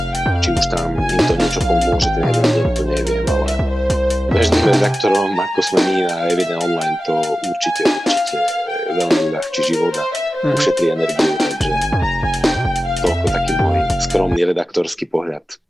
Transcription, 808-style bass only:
0, 0, Header, 1, 2, 480
1, 0, Start_track
1, 0, Key_signature, -4, "minor"
1, 0, Tempo, 416667
1, 1850, Time_signature, 4, 2, 24, 8
1, 16546, End_track
2, 0, Start_track
2, 0, Title_t, "808-style bass"
2, 0, Program_c, 0, 38
2, 0, Note_on_c, 0, 29, 110
2, 282, Note_off_c, 0, 29, 0
2, 297, Note_on_c, 0, 41, 106
2, 537, Note_on_c, 0, 28, 99
2, 554, Note_off_c, 0, 41, 0
2, 644, Note_off_c, 0, 28, 0
2, 650, Note_on_c, 0, 29, 104
2, 1111, Note_off_c, 0, 29, 0
2, 1129, Note_on_c, 0, 29, 110
2, 1369, Note_on_c, 0, 48, 97
2, 1386, Note_off_c, 0, 29, 0
2, 1490, Note_off_c, 0, 48, 0
2, 1495, Note_on_c, 0, 29, 106
2, 1835, Note_off_c, 0, 29, 0
2, 1850, Note_on_c, 0, 34, 112
2, 2202, Note_off_c, 0, 34, 0
2, 2216, Note_on_c, 0, 34, 98
2, 2322, Note_off_c, 0, 34, 0
2, 2329, Note_on_c, 0, 32, 106
2, 2560, Note_off_c, 0, 32, 0
2, 2570, Note_on_c, 0, 46, 100
2, 3030, Note_off_c, 0, 46, 0
2, 3050, Note_on_c, 0, 34, 106
2, 3741, Note_off_c, 0, 34, 0
2, 3770, Note_on_c, 0, 36, 109
2, 4123, Note_off_c, 0, 36, 0
2, 4137, Note_on_c, 0, 36, 103
2, 4475, Note_off_c, 0, 36, 0
2, 4489, Note_on_c, 0, 36, 105
2, 4950, Note_off_c, 0, 36, 0
2, 4968, Note_on_c, 0, 40, 108
2, 5321, Note_off_c, 0, 40, 0
2, 5335, Note_on_c, 0, 48, 105
2, 5674, Note_off_c, 0, 48, 0
2, 13369, Note_on_c, 0, 29, 105
2, 13609, Note_on_c, 0, 32, 98
2, 13627, Note_off_c, 0, 29, 0
2, 13730, Note_off_c, 0, 32, 0
2, 13737, Note_on_c, 0, 41, 102
2, 13842, Note_off_c, 0, 41, 0
2, 13849, Note_on_c, 0, 29, 107
2, 14080, Note_off_c, 0, 29, 0
2, 14089, Note_on_c, 0, 29, 108
2, 14456, Note_on_c, 0, 48, 94
2, 14473, Note_off_c, 0, 29, 0
2, 14564, Note_off_c, 0, 48, 0
2, 14569, Note_on_c, 0, 29, 108
2, 15049, Note_on_c, 0, 41, 99
2, 15067, Note_off_c, 0, 29, 0
2, 15277, Note_off_c, 0, 41, 0
2, 15289, Note_on_c, 0, 29, 117
2, 15642, Note_off_c, 0, 29, 0
2, 15656, Note_on_c, 0, 41, 107
2, 15896, Note_on_c, 0, 28, 100
2, 15913, Note_off_c, 0, 41, 0
2, 16004, Note_off_c, 0, 28, 0
2, 16010, Note_on_c, 0, 29, 103
2, 16471, Note_off_c, 0, 29, 0
2, 16490, Note_on_c, 0, 29, 108
2, 16546, Note_off_c, 0, 29, 0
2, 16546, End_track
0, 0, End_of_file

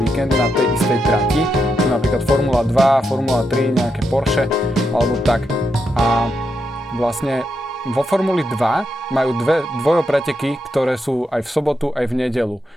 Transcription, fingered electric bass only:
0, 0, Header, 1, 2, 480
1, 0, Start_track
1, 0, Key_signature, -5, "minor"
1, 0, Tempo, 493016
1, 304, Time_signature, 4, 2, 24, 8
1, 12229, End_track
2, 0, Start_track
2, 0, Title_t, "Fingered electric bass"
2, 0, Program_c, 0, 33
2, 65, Note_on_c, 0, 33, 94
2, 251, Note_off_c, 0, 33, 0
2, 303, Note_on_c, 0, 34, 116
2, 490, Note_off_c, 0, 34, 0
2, 658, Note_on_c, 0, 34, 96
2, 754, Note_off_c, 0, 34, 0
2, 783, Note_on_c, 0, 46, 105
2, 970, Note_off_c, 0, 46, 0
2, 1025, Note_on_c, 0, 34, 86
2, 1398, Note_off_c, 0, 34, 0
2, 1498, Note_on_c, 0, 36, 94
2, 1688, Note_off_c, 0, 36, 0
2, 1737, Note_on_c, 0, 34, 92
2, 1834, Note_off_c, 0, 34, 0
2, 1986, Note_on_c, 0, 32, 90
2, 2080, Note_off_c, 0, 32, 0
2, 2101, Note_on_c, 0, 33, 90
2, 2196, Note_off_c, 0, 33, 0
2, 2224, Note_on_c, 0, 34, 105
2, 2412, Note_off_c, 0, 34, 0
2, 2585, Note_on_c, 0, 34, 98
2, 2702, Note_on_c, 0, 46, 96
2, 2716, Note_off_c, 0, 34, 0
2, 2891, Note_off_c, 0, 46, 0
2, 2945, Note_on_c, 0, 44, 97
2, 3132, Note_off_c, 0, 44, 0
2, 3189, Note_on_c, 0, 34, 101
2, 3375, Note_off_c, 0, 34, 0
2, 3428, Note_on_c, 0, 46, 89
2, 3673, Note_on_c, 0, 32, 86
2, 3688, Note_off_c, 0, 46, 0
2, 3858, Note_off_c, 0, 32, 0
2, 3908, Note_on_c, 0, 33, 84
2, 4095, Note_off_c, 0, 33, 0
2, 4152, Note_on_c, 0, 34, 108
2, 4337, Note_off_c, 0, 34, 0
2, 4504, Note_on_c, 0, 34, 97
2, 4599, Note_off_c, 0, 34, 0
2, 4625, Note_on_c, 0, 46, 96
2, 4813, Note_off_c, 0, 46, 0
2, 4872, Note_on_c, 0, 34, 99
2, 5058, Note_off_c, 0, 34, 0
2, 5115, Note_on_c, 0, 36, 80
2, 5299, Note_off_c, 0, 36, 0
2, 5465, Note_on_c, 0, 34, 93
2, 5653, Note_off_c, 0, 34, 0
2, 5710, Note_on_c, 0, 36, 95
2, 5803, Note_off_c, 0, 36, 0
2, 5831, Note_on_c, 0, 34, 91
2, 10570, Note_off_c, 0, 34, 0
2, 12229, End_track
0, 0, End_of_file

